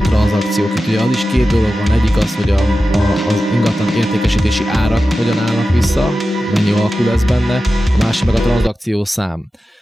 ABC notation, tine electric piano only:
X:1
M:4/4
L:1/8
Q:"Swing 16ths" 1/4=83
K:Clyd
V:1 name="Tine electric piano"
[G,D_Ec]6- [G,DEc] [G,DEc] | [G,D_Ec]4- [G,DEc] [G,DEd] z2 | [G,EFB]6- [G,EFB] [G,EFB] |]